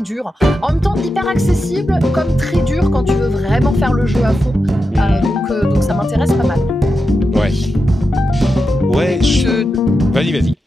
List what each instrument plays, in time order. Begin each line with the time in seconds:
0.41 fingered electric bass G1, tenor saxophone D3, clean electric guitar D3 F3 G3 D4 F4 G4, bass trombone D3, reed electric piano D4 F4 G4, fiddle D5, kick, snare, low conga
0.68 fingered electric bass G1, kick, closed hi-hat, high conga
0.82 clean electric guitar F3, kick
0.94 clean electric guitar E3, reed electric piano A#3 F4 A4, snare, closed hi-hat
1.22 reed electric piano A#4, muted fingered electric bass stroke, closed hi-hat, high conga
1.35 fingered electric bass G2, clean electric guitar D3, high conga
1.49 kick, closed hi-hat, low conga
1.62 clean electric guitar F3, closed hi-hat
1.75 clean electric guitar D3, closed hi-hat, high conga
1.88 fingered electric bass E2, high conga
2.01 reed electric piano C5, snare, closed hi-hat, high conga
2.16 snare, closed hi-hat
2.27 fingered electric bass F1, closed hi-hat, high conga
2.42 clean electric guitar D3
2.54 fingered electric bass F1, reed electric piano C5, open hi-hat, high conga, low conga
2.69 closed hi-hat
2.82 fingered electric bass G2, reed electric piano G4, kick, closed hi-hat, high conga
2.96 clean electric guitar F3, kick
3.05 fingered electric bass G1, clean electric guitar E3, reed electric piano F#4, closed hi-hat
3.09 reed electric piano G4, snare
3.22 snare, closed hi-hat
3.34 closed hi-hat, high conga
3.48 fingered electric bass G1, clean electric guitar D3, high conga
3.61 reed electric piano A3 A#3 F4, kick, snare, open hi-hat, low conga
3.74 fingered electric bass G1, clean electric guitar F3, closed hi-hat
3.87 fingered electric bass G1, clean electric guitar D3, closed hi-hat, high conga
4.01 high conga
4.14 fingered electric bass C2, snare, closed hi-hat, high conga
4.28 snare, closed hi-hat, low conga
4.41 kick, closed hi-hat, high conga
4.54 fingered electric bass G2, clean electric guitar D3
4.67 closed hi-hat, high conga, low conga
4.82 closed hi-hat
4.95 fingered electric bass G1, reed electric piano G5, kick, closed hi-hat, high conga
5.09 clean electric guitar F3, reed electric piano F5, kick
5.22 clean electric guitar E3, reed electric piano A3 A#3 F4 A#5, snare, closed hi-hat
5.36 reed electric piano G5
5.48 reed electric piano D5, muted fingered electric bass stroke, closed hi-hat, high conga
5.62 fingered electric bass G2, clean electric guitar D3, reed electric piano C#5, high conga
5.75 reed electric piano C5, kick, closed hi-hat, low conga
5.89 clean electric guitar F3, reed electric piano F5, snare, closed hi-hat, high conga
6.01 clean electric guitar D3, reed electric piano D5, closed hi-hat, high conga
6.15 fingered electric bass E2, reed electric piano A#4
6.29 reed electric piano G4, snare, closed hi-hat, high conga
6.43 reed electric piano C5, snare, closed hi-hat, low conga
6.55 fingered electric bass F1, reed electric piano A#4, closed hi-hat, high conga
6.69 clean electric guitar D3, reed electric piano F4
6.82 fingered electric bass F1, reed electric piano G4, open hi-hat, high conga, low conga
6.96 snare, closed hi-hat
7.07 fingered electric bass G2, reed electric piano A3 A#3 F4, kick, closed hi-hat, high conga
7.22 clean electric guitar F3, kick
7.34 fingered electric bass G1, clean electric guitar E3, snare, closed hi-hat
7.48 closed hi-hat
7.61 closed hi-hat, high conga
7.75 fingered electric bass G1, clean electric guitar D3, high conga
7.88 kick, open hi-hat, low conga
8.01 fingered electric bass G1, clean electric guitar F3, closed hi-hat
8.13 fingered electric bass G1, clean electric guitar D3, reed electric piano F#5, closed hi-hat, high conga
8.17 reed electric piano G5
8.28 reed electric piano F5, high conga
8.41 fingered electric bass C2, reed electric piano D5, snare, closed hi-hat, high conga
8.55 reed electric piano C#5, snare, closed hi-hat
8.67 reed electric piano C5, kick, closed hi-hat, high conga
8.80 fingered electric bass G2, clean electric guitar D3, reed electric piano A#4
8.93 reed electric piano G4, closed hi-hat, high conga, low conga
9.09 reed electric piano F4, closed hi-hat
9.20 fingered electric bass G1, reed electric piano A3 A#3 D4 F4, kick, closed hi-hat, high conga
9.34 clean electric guitar F3, reed electric piano C4, kick
9.47 clean electric guitar E3, snare, closed hi-hat
9.51 reed electric piano A#3
9.74 reed electric piano A#3, muted fingered electric bass stroke, closed hi-hat, high conga
9.87 fingered electric bass G2, clean electric guitar D3, high conga
10.00 kick, closed hi-hat, low conga
10.14 clean electric guitar F3, closed hi-hat, high conga
10.27 clean electric guitar D3, closed hi-hat, high conga
10.40 fingered electric bass E2, high conga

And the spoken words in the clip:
dur. En même temps, hyper accessible, comme très dur quand tu veux vraiment faire le jeu à fond. Mmh. donc, donc ça m'intéresse pas mal. Ouais. Ouais. Écoute, je... euh, de- Vas-y, vas-y.